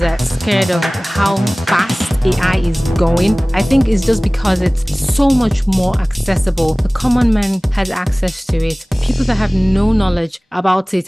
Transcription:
0.09 closed hi-hat
0.19 fm bass E1, acid bass B2, open hi-hat, ride
0.30 fm bass E1, acid bass E2, closed hi-hat
0.41 acid bass E2, closed hi-hat, ride
0.51 acid bass B2, closed hi-hat
0.62 acid bass E2, open hi-hat, ride
0.73 acid bass E3, closed hi-hat
0.83 acid bass E3, clap, closed hi-hat, ride
0.94 acid bass G2, closed hi-hat
1.04 open hi-hat, ride
1.15 acid bass E2, closed hi-hat
1.26 acid bass E3, closed hi-hat, ride
1.37 acid bass B2, closed hi-hat
1.47 acid bass E2, open hi-hat, ride
1.58 acid bass E2, closed hi-hat
1.68 acid bass E3, clap, closed hi-hat, ride
1.79 snare, closed hi-hat
1.90 acid bass B2, snare, open hi-hat, ride
2.00 acid bass E2, snare, closed hi-hat
2.11 acid bass E2, synth drone E3, kick, closed hi-hat
2.22 acid bass B2, closed hi-hat
2.32 fm bass E1, acid bass E2, open hi-hat
2.43 fm bass E1, acid bass E3, closed hi-hat
2.53 acid bass E3, kick, closed hi-hat
2.64 acid bass G2, closed hi-hat
2.75 fm bass D1, open hi-hat
2.85 fm bass D1, acid bass E2, closed hi-hat
2.96 acid bass E3, kick, closed hi-hat
3.07 acid bass B2, closed hi-hat
3.17 fm bass E1, acid bass E2, open hi-hat
3.28 fm bass E1, acid bass E2, closed hi-hat
3.38 acid bass E3, kick, closed hi-hat
3.49 closed hi-hat
3.60 fm bass E1, acid bass B2, open hi-hat
3.71 fm bass E1, acid bass E2, closed hi-hat
3.81 kick, closed hi-hat
3.92 closed hi-hat
4.02 fm bass D1, open hi-hat
4.13 fm bass D1, closed hi-hat
4.24 kick, closed hi-hat
4.34 closed hi-hat
4.45 fm bass B1, open hi-hat
4.56 fm bass B1, closed hi-hat
4.66 kick, closed hi-hat
4.77 closed hi-hat
4.87 fm bass G1, open hi-hat
4.98 fm bass G1, closed hi-hat
5.09 kick, closed hi-hat
5.20 closed hi-hat
5.30 fm bass G1, open hi-hat
5.41 fm bass G1, closed hi-hat
5.51 kick, closed hi-hat
5.62 closed hi-hat
5.72 fm bass E1, open hi-hat
5.83 fm bass E1, closed hi-hat
5.94 kick, closed hi-hat
6.05 closed hi-hat
6.15 fm bass D1, open hi-hat
6.26 fm bass D1, closed hi-hat
6.36 kick, closed hi-hat
6.47 closed hi-hat
6.58 fm bass E1, open hi-hat
6.68 fm bass E1, closed hi-hat
6.79 kick, closed hi-hat
6.90 closed hi-hat
7.00 fm bass E1, open hi-hat
7.11 fm bass E1, closed hi-hat
7.21 kick, closed hi-hat
7.32 closed hi-hat
7.43 open hi-hat
7.54 closed hi-hat
7.64 kick, closed hi-hat
7.75 closed hi-hat
7.85 open hi-hat
7.96 closed hi-hat
8.07 kick, closed hi-hat
8.17 closed hi-hat
8.28 open hi-hat
8.39 closed hi-hat
8.49 kick, closed hi-hat
8.60 closed hi-hat
8.70 open hi-hat
8.81 closed hi-hat
8.92 fm bass E1, kick, crash

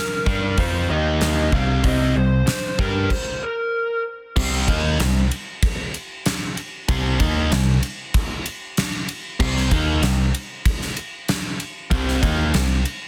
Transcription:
Already playing: lead electric guitar A#4
0.26 picked electric bass G2, distorted electric guitar G3 D4 G4, kick, snare
0.58 picked electric bass F2, distorted electric guitar F3 C4 F4, lead electric guitar C5, kick, open hi-hat
0.90 picked electric bass D#2, distorted electric guitar D#3 A#3 D#4, lead electric guitar D#5
1.21 snare, open hi-hat
1.52 picked electric bass C2, distorted electric guitar C3 G3 C4, lead electric guitar F5, kick
1.83 picked electric bass C2, distorted electric guitar C3 G3 C4, lead electric guitar D#5, kick, open hi-hat
2.15 picked electric bass C2, distorted electric guitar C3 G3, lead electric guitar C5
2.46 muted overdriven electric guitar stroke, muted distorted electric guitar stroke, muted picked electric bass stroke, snare, open hi-hat
2.79 picked electric bass G2, distorted electric guitar G3 D4 G4, lead electric guitar A#4, kick
3.10 lead electric guitar C5, kick, crash
3.43 lead electric guitar A#4
4.36 picked electric bass C2, distorted electric guitar C3 G3 C4, kick, crash
4.53 snare
4.67 picked electric bass D#2, distorted electric guitar D#3 A#3 D#4, kick, ride
4.99 picked electric bass C2, distorted electric guitar C3 G3, snare, ride
5.31 ride
5.63 kick, ride
5.94 ride
6.26 snare, ride
6.57 ride
6.89 picked electric bass C2, distorted electric guitar C3 G3 C4, kick, ride
7.20 picked electric bass D#2, distorted electric guitar D#3 A#3 D#4, kick, ride
7.51 picked electric bass C2, distorted electric guitar C3 G3, snare, ride
7.83 ride
8.14 kick, ride
8.46 ride
8.77 snare, ride
9.09 ride
9.40 picked electric bass C2, distorted electric guitar C3 G3 C4, kick, crash
9.57 snare
9.70 picked electric bass D#2, distorted electric guitar D#3 A#3 D#4, kick, ride
10.02 picked electric bass C2, distorted electric guitar C3 G3, snare, ride
10.35 ride
10.65 kick, ride
10.82 snare
10.97 ride
11.28 snare, ride
11.60 ride
11.91 picked electric bass C2, distorted electric guitar C3 G3 C4, kick, ride
12.08 snare
12.22 picked electric bass D#2, distorted electric guitar D#3 A#3 D#4, kick, ride
12.54 picked electric bass C2, distorted electric guitar C3 G3, snare, ride
12.85 ride

